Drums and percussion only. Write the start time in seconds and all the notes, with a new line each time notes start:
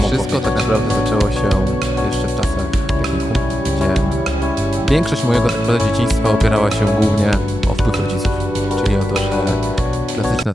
0.14 closed hi-hat
0.29 closed hi-hat
0.44 closed hi-hat
0.60 cross-stick, closed hi-hat
0.75 closed hi-hat
0.90 closed hi-hat
1.06 closed hi-hat
1.20 kick, closed hi-hat
1.36 closed hi-hat
1.51 kick, closed hi-hat
1.67 closed hi-hat
1.82 cross-stick, closed hi-hat
1.97 closed hi-hat
2.12 closed hi-hat
2.28 closed hi-hat
2.43 kick, closed hi-hat
2.59 closed hi-hat
2.73 kick, closed hi-hat
2.89 kick, closed hi-hat
3.04 cross-stick, closed hi-hat
3.20 closed hi-hat
3.35 kick, closed hi-hat
3.50 closed hi-hat
3.65 closed hi-hat
3.81 closed hi-hat
3.96 kick, closed hi-hat
4.12 closed hi-hat
4.26 cross-stick, closed hi-hat
4.42 closed hi-hat
4.57 closed hi-hat
4.73 closed hi-hat
4.88 kick, closed hi-hat
5.03 closed hi-hat
5.19 closed hi-hat
5.34 closed hi-hat
5.49 cross-stick, closed hi-hat
5.64 closed hi-hat
5.80 closed hi-hat
5.95 closed hi-hat
6.10 kick, closed hi-hat
6.25 closed hi-hat
6.40 kick, closed hi-hat
6.56 closed hi-hat
6.71 cross-stick, closed hi-hat
6.87 closed hi-hat
7.02 closed hi-hat
7.18 closed hi-hat
7.33 kick, closed hi-hat
7.48 closed hi-hat
7.63 kick, closed hi-hat
7.78 kick, closed hi-hat
7.94 cross-stick, closed hi-hat
8.10 closed hi-hat
8.25 kick, closed hi-hat
8.40 closed hi-hat
8.55 closed hi-hat
8.71 closed hi-hat
8.86 kick, closed hi-hat
9.01 closed hi-hat
9.16 cross-stick, closed hi-hat
9.32 closed hi-hat
9.47 closed hi-hat
9.63 closed hi-hat
9.78 kick, closed hi-hat
9.93 closed hi-hat
10.08 closed hi-hat
10.24 closed hi-hat
10.39 cross-stick, closed hi-hat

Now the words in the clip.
wszystko opowiedzieć. tak naprawdę zaczęło się jeszcze w czasach technikum, gdzie większość mojego tak naprawdę dzieciństwa opierała się głównie o wpływ rodziców. Czyli o to, że klasyczne